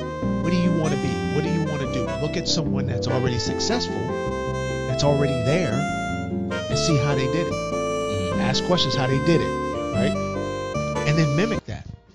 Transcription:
Already playing: D#2 D#3
0.03 C5
0.21 A#1 A#2 G3 C4 D4
0.43 C5
0.63 G3 C4 D4
0.82 G3 C4 D4 G4
1.03 F2 F3
1.23 F2
1.45 G3 C4 D4 A4
1.66 C5
1.84 C2 C3 E3 A#3 D4 D5
2.07 B4 C#5 E5
2.26 E3 A#3 D4
2.46 E3 A#3 D4
2.66 G2
2.86 G2 E3 A#3 D4
3.07 E3 A#3 D4 E4 G4
3.28 A4
3.46 F2 F3 A3 E4 G4
3.69 E4 F#4 A4
3.88 A3 E4 G4
4.08 A3 E4 G4 C5
4.26 C2 C3
4.30 C5
4.47 C2
4.53 C5
4.68 A3 E4 G4
4.91 E5
5.07 E2 E3 A#3 D4 G4
5.49 A#3 D4 G4
5.69 G3 C#4 F4 F5
5.88 A1 A2
6.09 F2
6.30 G3 C#4 F4
6.51 A#4 C5 D#5
6.70 D2 D3 C4 F4 A4 E5
6.91 D5
7.11 C4 F4 A4 C5
7.51 A1 A2 D5
7.71 C4 F4 A4 D5
8.31 A1 A2 G3 C4 D#4 C5
8.53 A4
8.73 C5
8.93 C4 F#4 A#4
9.13 D2 D3
9.33 C4 F#4 A#4
9.73 D4 F4 A#4 D5
9.94 G1 G3 E5
10.15 D5
10.35 D4 F4 A#4 C5
10.74 D2 D3 D5
10.95 D4 F4 A4 A#4 B4 D5
11.54 D#2 G3 C5

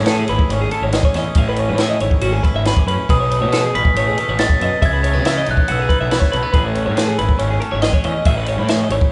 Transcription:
Already playing: A2 C#4
0.06 G#4 A4, snare, ride
0.19 G#4
0.28 G#1 E4 B4, ride
0.39 kick
0.49 G#1 C#4 C#5, ride
0.61 G#4
0.71 E4 A4, ride
0.82 G#1 C#5
0.92 G#4 D#5, snare, ride
1.03 C#5, kick
1.14 E2 C#4 D#5, snare, ride
1.35 A1 A2 G#4 E5, kick, ride
1.49 B4
1.56 C#4 C#5, ride
1.69 A2 B4
1.78 G#4 E5, snare, ride
1.90 D#5
2.00 G#1 E4 C#5, ride
2.11 kick
2.21 G#1 C#4 F#4, ride
2.33 G#4
2.44 E4 B4, kick, ride
2.54 G#1 E5
2.65 G#4 B4, snare, ride
2.77 C#5, kick
2.87 F#2 C#4 B4, ride
3.09 B1 B2 G#4 B4 D#6, kick, ride
3.20 C#5
3.30 A3 B4, ride
3.41 B2 C#5
3.52 G#4 A4, snare, ride
3.64 G#4
3.73 A1 C#4 B4 B6, ride
3.85 kick
3.95 A1 A3 C#5, ride
4.08 G#4
4.16 C#4 A4, ride
4.29 A1 C#5
4.39 A2 D#5 A6, snare, ride
4.49 C#5, kick
4.59 F#2 B2 D#5, ride
4.81 C#2 C#3 E4 E5, kick, ride
4.86 G#6
4.93 B4
5.01 A3 C#5, ride
5.13 C#3 B3 B4
5.24 E4 E5, snare, ride
5.38 D#5
5.46 B1 D#4 C#5, ride
5.51 F#6
5.57 kick
5.68 B1 B3 F#4, ride
5.72 E6
5.79 G#4
5.89 D#4 B4, kick, ride
6.01 B1 E5
6.10 E4 B4, snare, ride
6.20 C#5, kick, snare
6.32 B1 A3 B4, ride
6.43 B3
6.53 A1 A2 G#4 B4, kick, ride
6.65 C#5
6.75 C#4 B4, ride
6.86 A2 C#5
6.96 G#4 A4, snare, ride
7.08 G#4
7.18 G#1 E4 B4, ride
7.29 kick
7.39 G#1 C#4 C#5, ride
7.51 G#4
7.60 C#4 A4, ride
7.71 G#1 E4 C#5
7.82 G#4 D#5, snare, ride
7.93 C#5, kick
8.04 E2 C#4 D#5, ride
8.25 A1 A2 G#4 E5, kick, ride
8.37 B4
8.46 C#4 C#5, ride
8.57 A2 B4
8.68 G#4 E5, snare, ride
8.82 D#5
8.90 G#1 E4 C#5, ride
9.01 kick

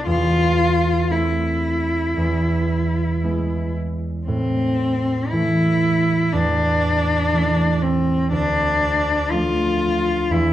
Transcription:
Already playing: C2 A3 C4 E4
0.06 E2 F4
1.10 A3 C4 E4
2.17 E2
3.24 G#3 B3 E4
4.27 A2 C4
5.30 E3 A3 E4
6.33 E2 D4
7.33 E3 A3 E4
7.82 C4
8.32 D2 D4
9.31 F3 A3 D4 F4
10.30 E2 E4

